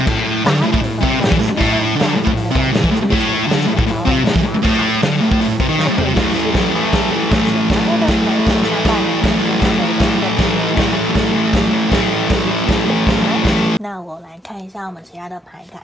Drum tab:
CC |x---------------|----------------|----------------|----------------|
HH |----o---o---o---|o---o---o---o---|o---o---o---o---|o---o---o-------|
SD |----o-------o---|----o-------o---|----o-------o---|----o-------o---|
FT |----------------|----------------|----------------|--------------o-|
BD |o------o--o--o--|o------o--o--o--|o------o--o--o--|o------o--o-----|

CC |----------------|----------------|----------------|----------------|
HH |o---o---o---o---|o---o---o---o---|o---o---o---o---|o---o---o---o---|
SD |o---o---o---o---|o---o---o---o---|o---o---o---o---|o---o---o---o---|
FT |----------------|----------------|----------------|----------------|
BD |o---o---o---o---|o---o---o---o---|o---o---o---o---|o---o---o---o---|

CC |----------------|
HH |o---o---o---o---|
SD |o---o---o---o---|
FT |----------------|
BD |o---o---o---o---|